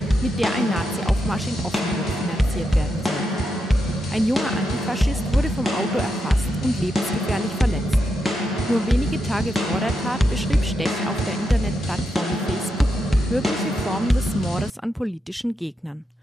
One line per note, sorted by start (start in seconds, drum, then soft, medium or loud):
0.11 kick medium
0.11 open hi-hat medium
0.43 snare loud
0.43 open hi-hat medium
0.76 open hi-hat medium
0.76 low conga medium
1.09 kick loud
1.09 open hi-hat medium
1.26 high conga medium
1.41 open hi-hat medium
1.59 high conga medium
1.74 snare loud
1.74 open hi-hat medium
1.92 high conga medium
2.07 open hi-hat medium
2.07 low conga medium
2.40 kick loud
2.40 open hi-hat medium
2.40 low conga medium
2.73 kick medium
2.73 open hi-hat medium
3.06 snare loud
3.06 open hi-hat medium
3.38 open hi-hat medium
3.38 low conga medium
3.71 kick medium
3.71 open hi-hat medium
3.88 high conga medium
4.04 open hi-hat medium
4.36 snare loud
4.36 open hi-hat medium
4.53 high conga medium
4.70 open hi-hat medium
4.70 low conga medium
5.01 kick loud
5.01 open hi-hat medium
5.01 low conga medium
5.33 kick medium
5.33 open hi-hat medium
5.33 high conga medium
5.33 low conga medium
5.66 snare loud
5.66 open hi-hat medium
5.99 open hi-hat medium
5.99 low conga medium
6.31 kick loud
6.31 open hi-hat medium
6.48 high conga medium
6.63 open hi-hat medium
6.81 high conga medium
6.96 snare loud
6.96 open hi-hat medium
7.13 high conga medium
7.29 open hi-hat medium
7.29 high conga medium
7.29 low conga medium
7.60 kick loud
7.60 open hi-hat medium
7.60 low conga medium
7.93 kick medium
7.93 open hi-hat medium
8.26 snare loud
8.26 open hi-hat medium
8.58 open hi-hat medium
8.58 low conga medium
8.91 kick loud
8.91 open hi-hat medium
9.07 high conga medium
9.24 open hi-hat medium
9.40 high conga medium
9.56 snare loud
9.56 open hi-hat medium
9.73 high conga medium
9.89 open hi-hat medium
9.89 low conga medium
10.21 kick loud
10.21 open hi-hat medium
10.21 low conga medium
10.53 kick medium
10.53 open hi-hat medium
10.86 snare loud
10.86 open hi-hat medium
11.18 open hi-hat medium
11.18 low conga medium
11.50 kick medium
11.50 open hi-hat medium
11.67 high conga medium
11.83 open hi-hat medium
11.99 high conga medium
12.16 snare loud
12.16 open hi-hat medium
12.32 high conga medium
12.48 open hi-hat medium
12.48 low conga medium
12.80 kick loud
12.80 open hi-hat medium
12.80 low conga medium
13.12 kick medium
13.12 open hi-hat medium
13.45 snare loud
13.45 open hi-hat medium
13.78 open hi-hat medium
13.78 low conga medium
14.10 kick loud
14.10 open hi-hat medium
14.26 high conga medium
14.43 open hi-hat medium
14.58 high conga medium